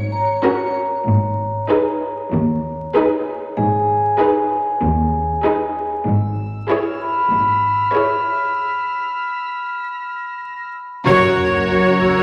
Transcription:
Already playing: G#1 G#2 C#5 C#7
0.12 C#5 A#5
0.44 C#4 F#4 A#4
1.06 G#1 G#2
1.69 D#4 G#4 B4
2.32 D#2
2.95 D#4 G#4 B4
3.57 G#1 G#2 G#4 G#5
4.19 D#4 G#4 B4
4.82 D#2
5.44 D#4 G#4 B4
6.07 G#1 G#2 E6
6.69 E4 G#4 C#5 F6
7.01 B5
7.31 G#1 G#2 B6
7.94 E4 G#4 C#5
9.87 A#6
11.06 F#1 F#2 F#4 A#4 C#5, taiko, sub drop
12.00 E6, taiko

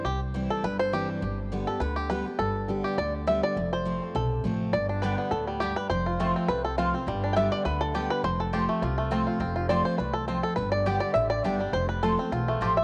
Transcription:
0.04 C2 C3 G4
0.34 E3 G3 C4 E4
0.50 A4
0.63 G1 G2 B4
0.79 C5
0.93 E3 G3 C4 E4 G4
1.22 G1 G2
1.52 D3 G3 B3 G4
1.67 B3 G4 A4
1.80 D2 D3 B4
1.96 G4
2.10 D3 G3 B3 G4 B4
2.26 B3 G4
2.39 G1 G2 A4
2.68 D3 G3 B3 G4
2.84 G4
2.98 D2 D3 D5
3.27 D3 G3 B3 G4 E5
3.43 D5
3.56 F1 F2
3.73 C5
3.85 F3 A3 C4 F4
4.15 B1 C3 A4
4.44 A1 F3 A3 C4 F4
4.73 G1 G2 D5
4.89 D4
5.02 D3 G3 B3 G4 B4 D5 G5
5.18 B3
5.31 D2 A2 A4
5.48 G3
5.60 G2 B3 G4 D5 G5
5.76 B4
5.90 F1 F2 C5
6.06 F4
6.19 F3 A3 C4 F4 C5 A5
6.36 C4
6.48 C2 C3 B4
6.65 A4
6.78 F3 A3 C4 F4 C5 F5 A5
6.94 C4 F4
7.07 G1 G2 G3
7.24 D4
7.33 D3 G3 B3 G4 D5 E5 G5
7.37 B3 G4
7.52 D5
7.65 D2 D3 B4
7.81 A4
7.94 D3 G3 B3 G4 D5 G5
8.10 B4
8.24 F1 F2 C5
8.40 A4
8.53 F3 A3 C4 F4 G4 C5 A5
8.69 A3
8.82 C2 C3 F4
8.98 A3
9.11 F3 A3 C4 F4 C5 A5
9.27 F4
9.40 F1 F2 C4
9.56 F4
9.69 F3 A3 C4 F4 C5 D5 A5
9.85 C5
9.98 C2 E2 B4
10.13 A4
10.28 F2 C4 F4 C5 A5
10.43 A4
10.56 G1 G2 B4
10.72 D5
10.86 D3 G3 B3 G4 D5 G5
11.00 D5
11.14 A1 D3 E5
11.30 D5
11.44 G1 D3 G3 B3 D4 G4 D5 G5
11.59 G3 B3 G4
11.73 F1 F2 C5
11.89 B4
12.03 F3 A3 C4 F4 A4 C5 A5
12.18 C4 F4
12.32 B1 E2 F4
12.48 A3
12.61 A1 F2 C4 F4 G4 C5 A5
12.77 E5

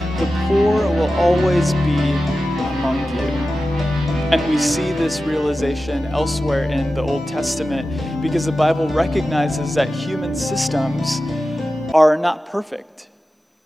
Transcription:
Already playing: C2 E3 F#3 A3 C#4 E4 F#4 C#5
0.17 D2 D3 F#3 A3 C4 D4 F#4
0.21 C5
0.63 E2
0.78 D2 D4
1.07 E4 F#4 C5
1.11 A3 D4
1.37 A3 D4 F#4
1.43 C5
1.68 D2 E4
1.97 A3 D4
2.01 F#4 C5
2.27 B1 E4
2.56 C2 C3 D3 E3 G3 B3 C4 D4 B4
2.62 D4 G4 B4
3.03 D2
3.18 C2 D4
3.48 E4
3.77 B3 D4 G4
3.83 B4
4.08 C2 E4
4.38 B1 B3 D4 G4
4.43 B4
4.68 B1 E4
4.97 C2 D3 E3 G3 C4 D4 E4
5.43 D2
5.58 C2 C4
5.88 D4
6.18 E4
6.48 C2 D4
6.78 C4
7.08 A#1 E4
7.38 C2 D4
7.83 D2
7.98 C2 C4
8.28 D4
8.58 E4
8.89 C2 D4
9.19 A#1 C4
9.49 A1 E4
9.77 A#1 F3 A#3 D4
10.23 C2
10.38 A#1 C4
10.69 D4
10.98 E4
11.29 A#1 D4
11.58 C4
11.88 F1 E4

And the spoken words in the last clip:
The poor will always be among you. And we see this realization elsewhere in the Old Testament because the Bible recognizes that human systems are not perfect.